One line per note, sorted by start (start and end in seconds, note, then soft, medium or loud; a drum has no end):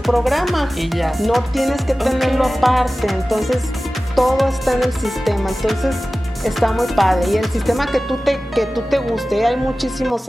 0.05 0.10 G#3 loud
0.05 kick loud
0.05 clap medium
0.05 closed hi-hat medium
0.16 0.23 D#4 medium
0.16 closed hi-hat medium
0.27 0.33 C#2 medium
0.27 0.31 G#4 medium
0.27 open hi-hat loud
0.37 0.44 G#1 medium
0.37 0.45 F4 medium
0.37 closed hi-hat medium
0.48 0.53 D#5 medium
0.48 kick loud
0.48 clap loud
0.48 open hi-hat medium
0.59 0.62 F4 loud
0.59 closed hi-hat medium
0.70 0.77 C#2 medium
0.70 0.75 C#4 medium
0.70 open hi-hat loud
0.81 0.88 G#1 medium
0.81 closed hi-hat medium
0.92 4.36 C#3 medium
0.92 0.97 A#3 loud
0.92 4.36 A#3 medium
0.92 4.36 C4 medium
0.92 7.83 F4 medium
0.92 1.48 F5 medium
0.92 kick loud
0.92 closed hi-hat medium
1.03 1.07 C#4 medium
1.03 closed hi-hat medium
1.13 1.20 C#2 loud
1.13 open hi-hat loud
1.24 1.31 C#2 medium
1.24 1.29 A#3 medium
1.24 closed hi-hat medium
1.35 1.42 F4 medium
1.35 kick loud
1.35 clap loud
1.35 closed hi-hat medium
1.46 1.53 G#1 medium
1.46 closed hi-hat medium
1.57 1.62 A#3 medium
1.57 2.13 F5 medium
1.57 open hi-hat loud
1.68 1.75 C#2 medium
1.68 1.73 A#4 loud
1.68 closed hi-hat medium
1.68 high conga medium
1.79 1.84 A#3 loud
1.79 kick loud
1.79 closed hi-hat medium
1.89 1.97 C#4 medium
1.89 closed hi-hat medium
2.00 2.07 C#2 medium
2.00 2.03 A#3 medium
2.00 open hi-hat loud
2.11 2.18 C#2 medium
2.11 2.16 F4 medium
2.11 closed hi-hat medium
2.22 2.29 A#3 medium
2.22 3.00 D#5 medium
2.22 kick loud
2.22 clap loud
2.22 closed hi-hat medium
2.33 2.38 A#4 loud
2.33 closed hi-hat medium
2.44 2.51 G#1 medium
2.44 2.47 A#3 loud
2.44 open hi-hat loud
2.55 2.62 C#2 medium
2.55 closed hi-hat medium
2.66 2.70 A#3 loud
2.66 kick loud
2.66 closed hi-hat medium
2.77 2.81 C#4 medium
2.77 closed hi-hat medium
2.87 2.94 C#2 medium
2.87 open hi-hat loud
2.98 3.05 C#2 medium
2.98 3.03 A#3 medium
2.98 closed hi-hat medium
3.09 3.16 F4 medium
3.09 4.31 F5 medium
3.09 kick loud
3.09 clap loud
3.09 closed hi-hat medium
3.20 3.27 G#1 medium
3.20 closed hi-hat medium
3.31 3.36 A#3 medium
3.31 open hi-hat loud
3.42 3.49 C#2 medium
3.42 3.46 A#4 loud
3.42 closed hi-hat medium
3.42 high conga medium
3.53 3.57 A#3 loud
3.53 kick loud
3.53 clap medium
3.53 closed hi-hat medium
3.63 3.71 C#4 medium
3.63 closed hi-hat medium
3.63 high conga medium
3.74 3.81 C#2 loud
3.74 3.77 A#3 medium
3.74 open hi-hat loud
3.85 3.92 C#2 medium
3.85 3.90 F4 medium
3.85 closed hi-hat medium
3.85 high conga medium
3.96 4.03 A#3 medium
3.96 kick loud
3.96 clap loud
3.96 open hi-hat medium
4.07 4.12 A#4 loud
4.07 closed hi-hat medium
4.18 4.25 G#1 medium
4.18 4.21 A#3 loud
4.18 open hi-hat loud
4.18 high conga medium
4.29 4.35 C#2 medium
4.29 closed hi-hat medium
4.39 7.84 C3 medium
4.39 7.84 F3 medium
4.39 4.44 A3 loud
4.39 7.84 A3 medium
4.39 4.96 C5 loud
4.39 kick loud
4.39 closed hi-hat medium
4.50 4.55 F4 medium
4.50 closed hi-hat medium
4.61 4.68 F1 loud
4.61 open hi-hat loud
4.72 4.79 F1 medium
4.72 4.77 A3 medium
4.72 closed hi-hat medium
4.83 4.90 A4 medium
4.83 kick loud
4.83 clap loud
4.83 closed hi-hat medium
4.94 5.01 F2 medium
4.94 closed hi-hat medium
5.05 5.10 A3 medium
5.05 5.61 A4 medium
5.05 open hi-hat loud
5.16 5.22 F1 medium
5.16 5.20 C5 loud
5.16 closed hi-hat medium
5.16 high conga medium
5.26 5.31 A3 loud
5.26 kick loud
5.26 closed hi-hat medium
5.37 5.45 F4 medium
5.37 closed hi-hat medium
5.48 5.55 F1 medium
5.48 5.51 A3 medium
5.48 open hi-hat loud
5.59 5.66 F1 medium
5.59 5.64 A4 medium
5.59 closed hi-hat medium
5.70 5.77 A3 medium
5.70 6.48 F4 medium
5.70 kick loud
5.70 clap loud
5.70 closed hi-hat medium
5.81 5.86 C5 loud
5.81 closed hi-hat medium
5.92 5.99 F2 medium
5.92 5.95 A3 loud
5.92 open hi-hat loud
6.03 6.09 F1 medium
6.03 closed hi-hat medium
6.13 6.18 A3 medium
6.13 kick loud
6.13 closed hi-hat medium
6.24 6.29 F4 medium
6.24 closed hi-hat medium
6.35 6.42 F1 medium
6.35 open hi-hat loud
6.46 6.53 F1 medium
6.46 6.51 A3 medium
6.46 closed hi-hat medium
6.57 7.79 F4 medium
6.57 6.64 A4 medium
6.57 kick loud
6.57 clap loud
6.57 closed hi-hat medium
6.68 6.75 F2 medium
6.68 closed hi-hat medium
6.79 6.83 A3 medium
6.79 open hi-hat loud
6.90 6.96 F1 medium
6.90 6.94 C5 loud
6.90 closed hi-hat medium
6.90 high conga medium
7.00 7.05 A3 loud
7.00 kick loud
7.00 clap medium
7.00 closed hi-hat medium
7.11 7.19 F4 medium
7.11 closed hi-hat medium
7.11 high conga medium
7.22 7.29 C2 medium
7.22 7.25 A3 medium
7.22 open hi-hat loud
7.33 7.40 F2 medium
7.33 7.38 A4 medium
7.33 closed hi-hat medium
7.33 high conga medium
7.44 7.51 A3 medium
7.44 kick loud
7.44 clap loud
7.44 open hi-hat medium
7.55 7.60 C5 loud
7.55 closed hi-hat medium
7.66 7.73 F2 medium
7.66 7.69 A3 loud
7.66 open hi-hat loud
7.66 high conga medium
7.77 7.83 F1 medium
7.77 closed hi-hat medium
7.87 9.59 A#1 medium
7.87 10.10 C#3 medium
7.87 9.60 F3 medium
7.87 9.60 A#3 medium
7.87 9.60 C#4 medium
7.87 8.44 C#5 medium
8.52 9.09 D#5 medium
9.18 9.96 C5 medium
9.61 10.10 F1 medium
9.61 10.10 F3 medium
9.61 10.10 G#3 medium
9.61 10.10 F4 medium
10.05 10.10 C5 medium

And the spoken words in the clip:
programa. Y ya. No tienes que tenerlo aparte, entonces todo está en el sistema, entonces está muy padre. Y el sistema que tú te, que tú te guste, hay muchísimos